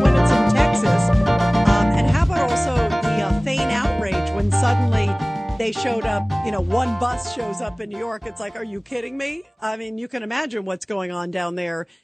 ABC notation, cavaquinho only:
X:1
M:4/4
L:1/16
Q:1/4=110
K:Eb
V:1 name="Cavaquinho"
z [DFB] [DFB] z [DFB] z [DFB]2 z [DFB] [DFB] [DFB] [DFB]3 z | z [EFB] [EFB] z [EFB] [EFB] [EFB]2 z2 [EFB] z [EFB] z [EFB]2 | z [DGB] [DGB] z [DGB] [DGB] [DGB]2 z2 [DGB] z [DGB] z [DGc]2 | z [F=Ac] [FAc] z [FAc] [FAe] [FAc]2 z2 [FAc] z [FAc] z [FAe]2 |
z [FBd] [FBd] z [FBd] [FBd] [FBd]2 z2 [FBd] z [FBd] z [FBd]2 |]